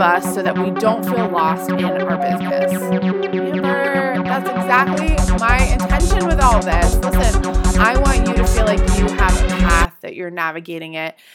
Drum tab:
HH |----------------|----------------|----------------|xxoxxxoxxxoxxxox|

HH |xxoxxxoxxxoxxxox|xxoxxxoxxxoxxxox|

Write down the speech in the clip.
us so that we don't feel lost in our business. Amber, that's exactly my intention with all this. Listen, I want you to feel like you have a path that you're navigating it.